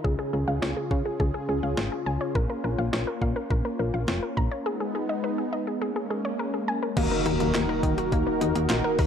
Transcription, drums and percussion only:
0.05 kick
0.62 snare
0.91 kick
1.20 kick
1.77 snare
2.35 kick
2.93 snare
3.22 kick
3.50 kick
4.08 snare
4.37 kick
6.97 kick, closed hi-hat, crash
7.26 closed hi-hat
7.40 closed hi-hat
7.55 snare, clap, closed hi-hat
7.83 kick, closed hi-hat
7.98 closed hi-hat
8.12 kick, closed hi-hat
8.41 closed hi-hat
8.55 closed hi-hat
8.70 snare, clap, closed hi-hat
8.99 kick, open hi-hat

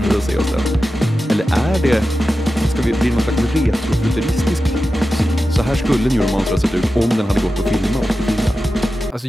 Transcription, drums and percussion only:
0.02 snare
0.11 snare, closed hi-hat
0.20 closed hi-hat
0.29 closed hi-hat
0.39 snare
0.47 closed hi-hat
0.57 snare
0.66 closed hi-hat
0.74 kick
0.83 snare, closed hi-hat
0.93 snare
1.01 snare, closed hi-hat
1.19 closed hi-hat
1.30 snare, closed hi-hat
1.48 closed hi-hat
1.55 snare, closed hi-hat
1.74 closed hi-hat
1.84 snare
1.92 snare, closed hi-hat
2.02 snare, closed hi-hat
2.10 closed hi-hat
2.20 snare
2.28 snare, closed hi-hat
2.37 snare
2.46 snare, closed hi-hat
2.56 snare, closed hi-hat
2.60 snare, closed hi-hat
2.65 kick, closed hi-hat
2.75 snare
2.83 kick, closed hi-hat
2.92 snare
3.01 snare, closed hi-hat
3.11 closed hi-hat
3.18 snare, closed hi-hat
3.28 snare
3.37 snare, closed hi-hat
3.47 snare
3.56 closed hi-hat
3.66 kick
3.73 snare, closed hi-hat
3.83 snare
3.92 kick, closed hi-hat
4.02 snare
4.10 kick, closed hi-hat
4.20 snare
4.28 kick, closed hi-hat
4.38 snare
4.47 snare, closed hi-hat
4.65 kick, closed hi-hat
4.75 snare
4.83 kick, closed hi-hat
4.93 snare
5.01 snare, closed hi-hat
5.11 snare, closed hi-hat
5.19 snare, closed hi-hat
5.29 closed hi-hat
5.38 closed hi-hat
5.56 kick, closed hi-hat
5.65 snare
5.74 kick, closed hi-hat
5.84 snare
5.91 snare, closed hi-hat
6.01 closed hi-hat
6.10 closed hi-hat
6.20 snare
6.28 closed hi-hat
6.38 snare
6.46 closed hi-hat
6.57 kick
6.64 snare, closed hi-hat
6.75 snare
6.83 snare, closed hi-hat
7.01 closed hi-hat
7.11 snare, closed hi-hat
7.30 closed hi-hat
7.37 snare, closed hi-hat
7.56 closed hi-hat
7.66 snare
7.73 snare, closed hi-hat
7.83 snare, closed hi-hat
7.93 closed hi-hat
8.02 snare
8.10 snare, closed hi-hat
8.20 snare
8.28 snare, closed hi-hat
8.38 snare, closed hi-hat
8.42 snare, closed hi-hat
8.47 kick, closed hi-hat
8.56 snare
8.64 kick, closed hi-hat
8.75 snare
8.82 snare, closed hi-hat
8.92 closed hi-hat
9.01 closed hi-hat

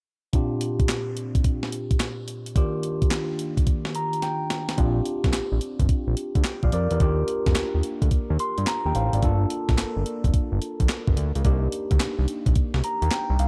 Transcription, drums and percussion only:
0.33 kick, closed hi-hat
0.61 closed hi-hat
0.80 kick, closed hi-hat
0.89 snare, clap, closed hi-hat
1.17 closed hi-hat
1.35 kick, closed hi-hat
1.44 kick, closed hi-hat
1.63 snare
1.72 closed hi-hat
1.91 kick, closed hi-hat
2.00 snare, clap, closed hi-hat
2.28 closed hi-hat
2.46 closed hi-hat
2.56 kick, closed hi-hat
2.83 closed hi-hat
3.02 kick, closed hi-hat
3.11 snare, clap, closed hi-hat
3.39 closed hi-hat
3.57 kick, closed hi-hat
3.67 kick, closed hi-hat
3.85 snare
3.95 closed hi-hat
4.13 closed hi-hat
4.22 snare, closed hi-hat
4.50 snare, closed hi-hat
4.69 snare, closed hi-hat
4.78 kick, closed hi-hat
5.05 closed hi-hat
5.24 kick, snare, closed hi-hat
5.33 snare, clap, closed hi-hat
5.61 closed hi-hat
5.79 kick, closed hi-hat
5.89 kick, closed hi-hat
6.17 closed hi-hat
6.35 kick, closed hi-hat
6.44 snare, clap, closed hi-hat
6.63 kick
6.72 closed hi-hat
6.91 closed hi-hat
7.00 kick, closed hi-hat
7.28 closed hi-hat
7.46 kick, snare, closed hi-hat
7.55 snare, clap, closed hi-hat
7.83 closed hi-hat
8.02 kick, closed hi-hat
8.11 kick, closed hi-hat
8.39 closed hi-hat
8.58 closed hi-hat
8.67 snare, clap, closed hi-hat
8.95 closed hi-hat
9.13 closed hi-hat
9.22 kick, closed hi-hat
9.50 closed hi-hat
9.69 kick, snare, closed hi-hat
9.78 snare, clap, closed hi-hat
10.06 closed hi-hat
10.24 kick, closed hi-hat
10.34 kick, closed hi-hat
10.62 closed hi-hat
10.80 kick, closed hi-hat
10.89 snare, clap, closed hi-hat
11.07 kick
11.17 closed hi-hat
11.35 closed hi-hat
11.45 kick, closed hi-hat
11.72 closed hi-hat
11.91 kick, closed hi-hat
12.00 snare, clap, closed hi-hat
12.28 closed hi-hat
12.46 kick, closed hi-hat
12.55 kick, closed hi-hat
12.74 snare
12.84 closed hi-hat
13.02 closed hi-hat
13.11 snare, clap, closed hi-hat
13.39 closed hi-hat

